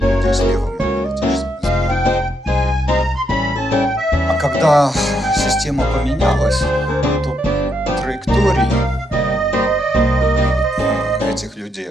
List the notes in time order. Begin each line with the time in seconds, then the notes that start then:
Already playing: F#1 F#3 E4 C#5
0.00 C#3 E3 A#3 C#4 F#4 A#4
0.23 A#3 C#4 F#4
0.39 C#3 E3 F#3 A#3 C#4 E4 F#4 G#4 A#4
0.66 A#4
0.79 C#2 C#3 E3 F#3 A#3 C#4 E4 F#4 A#4 C#5
1.05 D#5
1.22 C#3 E3 F#3 A#3 C#4 E4 F#4 A#4 E5
1.63 F1 F3 G#3 C4 D#4 F4 G#4 C5 F5
1.89 D#4 F4 C5 G5
2.05 F3 G#3 C4 D#4 F4 G#4 C5
2.45 C2 F3 G#3 C4 D#4 F4 G#4 C5 G#5
2.88 F3 G#3 C4 D#4 F4 G#4 C5 A#5
3.15 C6
3.29 A1 E3 G3 C#4 E4 A4 B5
3.56 C#4 E4 A4 A5
3.71 E3 G3 C#4 E4 A4 G5
3.97 E5
4.12 E2 E3 G3 C#4 E4 A4
4.54 E3 G3 C#4 E4 A4
4.95 G#1 D#3 G3 C4 D#4 G#4 G#5
5.22 C4 D#4 G#4 G5
5.37 G#1 D#3 G3 C4 D#4 G#4
5.78 A#1 D#3 G3 C4 D#4 G#4 F5
6.07 D#5
6.19 C2 D#3 G3 C4 D#4 G#4 D5
6.47 C5
6.61 D2 D3 F3 C4 D4 G#4
6.88 C4 D4 G#4 A#4
7.03 D3 F3 C4 D4 G#4 C5
7.38 D5
7.44 G1 D3 F3 B3 D4 G4 D5
7.72 F5
7.86 D3 F3 B3 D4 G4 G5
8.27 C2 C3 G3 A#3 D#4 G4 A#5
8.54 A#3 D#4 G4 G5
8.70 C3 G3 A#3 D#4 G4 F5
8.97 F5
9.11 G1 C3 G3 A#3 D#4 G4 D#5
9.53 C3 G3 A#3 D#4 G4 C5
9.79 D5
9.94 C2 C3 G3 A#3 D#4 G4 C5
10.21 A#3 D#4 G4 A#4
10.37 C3 G3 A#3 D#4 G4 D5
10.64 C5
10.78 A1 E3 G3 C#4 E4 A4
11.20 E3 G3 C#4 E4 A4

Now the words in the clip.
людей с левыми политическими взглядами. А когда система поменялась, то траектории э, этих людей